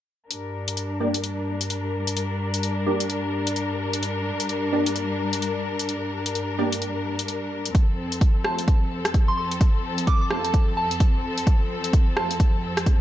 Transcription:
0.31 G2 G3 D4 A#4, closed hi-hat
0.68 closed hi-hat
0.77 closed hi-hat
1.00 A#3 D4 G4 D5
1.14 closed hi-hat
1.24 closed hi-hat
1.61 closed hi-hat
1.70 closed hi-hat
2.07 closed hi-hat
2.17 closed hi-hat
2.54 closed hi-hat
2.63 closed hi-hat
2.86 A#3 D4 G4 D5
3.00 closed hi-hat
3.10 closed hi-hat
3.47 closed hi-hat
3.56 closed hi-hat
3.93 closed hi-hat
4.03 closed hi-hat
4.40 closed hi-hat
4.49 closed hi-hat
4.72 A#3 D4 G4 D5
4.86 closed hi-hat
4.96 closed hi-hat
5.33 closed hi-hat
5.42 closed hi-hat
5.79 closed hi-hat
5.89 closed hi-hat
6.26 closed hi-hat
6.35 closed hi-hat
6.58 A#3 D4 G4 D5
6.72 closed hi-hat
6.82 closed hi-hat
7.19 closed hi-hat
7.28 closed hi-hat
7.66 closed hi-hat
7.75 F2 F3 C4 A4, kick, closed hi-hat
8.12 closed hi-hat
8.21 kick, closed hi-hat
8.44 A3 C4 F4 C5 A5, cross-stick
8.58 closed hi-hat
8.68 kick, closed hi-hat
9.05 cross-stick, closed hi-hat
9.14 kick, closed hi-hat
9.28 C6
9.38 C6
9.51 closed hi-hat
9.61 kick, closed hi-hat
9.98 closed hi-hat
10.07 D6, kick, closed hi-hat
10.21 D6
10.30 A3 C4 F4 C5 A5, cross-stick
10.45 A5, closed hi-hat
10.54 kick, closed hi-hat
10.77 A5
10.91 closed hi-hat
11.00 kick, closed hi-hat
11.38 closed hi-hat
11.47 kick, closed hi-hat
11.84 closed hi-hat
11.93 kick, closed hi-hat
12.17 A3 C4 F4 C5 A5, cross-stick
12.31 closed hi-hat
12.40 kick, closed hi-hat
12.77 cross-stick, closed hi-hat
12.86 kick, closed hi-hat

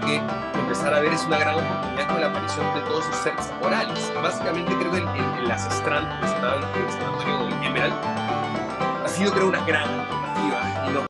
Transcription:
Already playing: A2 A3
0.01 D3 A3 D4 F#4 D5 E5 F#5
0.16 D4
0.28 C2 C3 G3 E5
0.42 E4
0.54 C2 E3 G3 C4 E4 G4 C5 D5 G5
0.68 G3
0.80 B1 G2 E4 E5
0.94 G4
1.05 A1 E3 G3 C4 E4 C5 G5
1.18 C4 E4 G4
1.30 G1 G2 G3 G5
1.46 D4
1.56 D3 G3 B3 G4 D5 E5 G5
1.71 G3
1.82 D2 D3 D4 D5
1.97 G4
2.08 D3 G3 B3 G4 D5 E5 G5
2.23 G4
2.33 G1 G2 G3 D5
2.49 D4
2.59 D3 G3 B3 G4 B4 D5 G5
2.73 G3 B3 G4
2.86 D2 B2 D4 B4
3.00 G4
3.11 C3 G3 B3 G4 D5 G5
3.26 G4
3.37 D2 D3 A3 F#5
3.52 D4
3.63 D3 A3 D4 F#4 D5 E5 F#5
3.77 D4 F#4
3.89 A1 E3 G3 D5
3.95 A3
4.03 D4
4.15 B2 A3 D4 F#4 D5 F#5
4.29 D4 E5
4.40 C2 C3 G3
4.54 D5
4.66 E3 G3 C4 E4 G4 C5 G5
4.80 C4 E4 C5
4.92 G1 G2 G3 B4
5.07 B3
5.18 D3 G3 B3 D4 G4 D5 G5
5.32 B3 G4
5.44 G1 G2 D4 G5
5.59 G3
5.70 D3 G3 B3 G4 D5 E5 G5
5.85 G3
5.96 D2 D3 D5
6.10 D4
6.21 D3 G3 B3 G4 D5 E5 G5
6.36 D4 D5
6.47 G1 G2 G3
6.61 B3 B4
6.73 D3 G3 B3 G4 D5 G5
6.87 B3 D4 G4 D5
6.99 B1 D3 B3 B4
7.14 D4
7.24 C2 D3 G3 B3 G4 D5 G5
7.40 D4
7.51 D2 D3 D4 D5
7.65 A3
7.76 D3 A3 D4 F#4 D5 F#5
7.91 A3 D4 F#4
8.03 A1 A2 D3 A5
8.16 D4 G5
8.28 D3 A3 D4 F#4 D5 F#5
8.43 D4 F#5
8.54 C2 C3 E4 E5
8.69 G3 D5
8.79 E3 G3 C4 E4 G4 C5 G5
8.93 G3 C4 E4
9.06 G1 G2 E3
9.21 E4
9.31 E3 G3 C4 E4 G4 C5 G5
9.46 C4 E4
9.58 G1 G2 D4 D5
9.72 B3
9.83 D3 G3 B3 G4 D5 G5
9.98 B3 G4
10.09 D2 D3 D4 B5
10.24 G3 A5
10.35 D3 G3 B3 D4 G4 D5 G5
10.49 B3 G4 G5
10.61 G1 G2 D4 F#5
10.75 G3 E5
10.85 D3 G3 B3 G4 D5 G5
11.02 G3

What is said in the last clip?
que empezar a ver es una gran oportunidad con la aparición de todos esos CERTs orales. Básicamente creo que el, el, el presentado en, San Antonio el Emerald ha sido creo una gran alternativa y nos